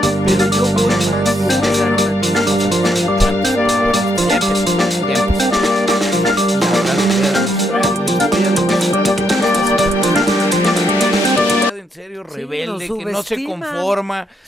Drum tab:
HH |x-xxxxx-x-x-x-x-|x-x-xxx-x-xxx-x-|x-xxxxx-x-x-x-xx|xxx-xxxxxxxxxxxx|
SD |-------o-----o--|---o---o--------|-------o-----oo-|oo-o--ooooooo---|
BD |----------------|----------------|----------------|----------------|

HH |xxxxxxxxxxxxxxxx|xxxxxxxxxxxxxxxx|
SD |----o--o----oo--|---oo--o---o----|
BD |o-----o---oo----|o-----o------oo-|